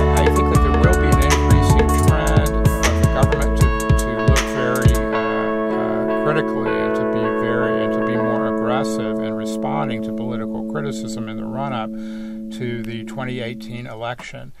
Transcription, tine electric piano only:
0.00 0.54 D3 loud
0.00 0.55 A3 medium
0.00 0.56 F#4 loud
0.54 1.02 D3 loud
0.54 1.03 A3 medium
0.54 1.03 F#4 loud
1.11 1.44 D3 medium
1.11 1.44 A3 medium
1.11 1.45 F#4 medium
1.50 1.82 D3 medium
1.50 1.82 A3 medium
1.50 1.83 F#4 medium
1.88 2.04 D3 medium
1.88 2.05 A3 medium
1.88 2.05 F#4 medium
2.07 2.55 A3 loud
2.07 2.56 E4 loud
2.07 2.56 C#5 loud
2.64 2.97 A3 medium
2.64 2.97 E4 medium
2.64 2.98 C#5 medium
3.03 3.51 A3 medium
3.03 3.51 E4 medium
3.03 3.52 C#5 medium
3.60 4.08 A3 medium
3.60 4.09 E4 medium
3.60 4.09 C#5 loud
4.17 4.49 A3 medium
4.17 4.50 E4 medium
4.17 4.50 C#5 medium
4.55 4.88 A3 medium
4.55 4.88 E4 medium
4.55 4.89 C#5 medium
4.93 5.10 A3 medium
4.93 5.10 E4 medium
4.93 5.11 C#5 medium
5.13 5.61 A3 loud
5.13 5.61 E4 medium
5.13 5.62 C#5 loud
5.70 6.02 A3 medium
5.70 6.03 E4 medium
5.70 6.03 F#4 medium
6.08 6.56 A3 medium
6.08 6.57 E4 medium
6.08 6.58 C#5 medium
6.66 7.14 A3 loud
6.66 7.14 E4 medium
6.66 7.15 B4 loud
7.23 7.55 A3 medium
7.23 7.56 E4 medium
7.23 7.56 C#5 medium
7.61 7.93 A3 medium
7.61 7.94 E4 medium
7.61 7.94 C#5 medium
8.00 8.14 A3 medium
8.00 8.16 E4 medium
8.00 8.17 C#5 medium
8.15 12.45 A3 medium
8.20 12.50 E4 medium
8.24 12.54 C#5 medium

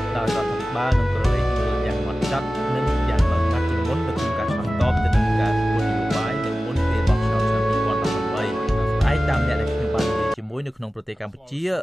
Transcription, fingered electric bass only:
0.00 0.88 G#1 medium
0.92 1.23 F#1 medium
1.24 2.82 B1 medium
2.87 3.17 B1 medium
3.19 4.77 E2 medium
4.81 5.11 E1 medium
5.13 6.71 A1 medium
6.75 7.05 E1 medium
7.08 8.65 A1 medium
8.69 8.99 A1 medium
9.01 10.34 D2 medium

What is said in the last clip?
ដោយរដ្ឋាភិបាលនឹងក្រឡេកមើលយ៉ាងម៉ត់ចត់និងយ៉ាងម៉ឺងម៉ាត់ជាងមុននៅក្នុងការឆ្លើយតបទៅនឹងការរិះគន់នយោបាយនៅមុនពេលបោះឆ្នោតឆ្នាំ2018ផ្អែកតាមអ្នកដែលខ្ញុំបាននិយាយជាមួយនៅក្នុងប្រទេសកម្ពុជា